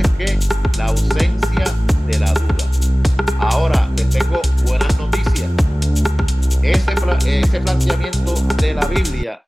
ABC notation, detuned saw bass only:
X:1
M:4/4
L:1/16
Q:"Swing 16ths" 1/4=130
K:Gdor
V:1 name="Detuned saw bass" clef=bass
G,,,4- G,,, z G,,,2 A,,,2 A,,,6 | D,,6 C,,8- C,,2- | C,,4- C,, z C,,2 A,,,6 F,,2 | D,,6 C,,8- C,,2- |
C,,4- C,, z C,,4- C,, D,,,4- D,,, |]